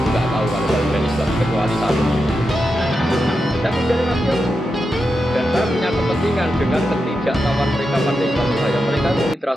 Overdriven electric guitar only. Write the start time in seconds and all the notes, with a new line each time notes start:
0.05 A2 E3 A3
0.67 D3 A3 D4
1.27 A2 E3 A3
1.88 D3 A3 D4
2.29 A2 E3 A3
2.48 E3 G#3 B3 E4
3.50 E3 G#3 B3 E4
4.92 E3 G#3 B3 E4
5.92 E3 G#3 B3 E4
7.35 C#3 G#3 C#4 E4
8.35 C#3 G#3 C#4 E4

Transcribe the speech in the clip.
itu nggak tahu kalau saya sudah Islam, kecuali saya sendiri. Tapi cari Nabi apa? Dan saya punya kepentingan dengan ketidaktahuan mereka pada Islam saya. Mereka itu mitra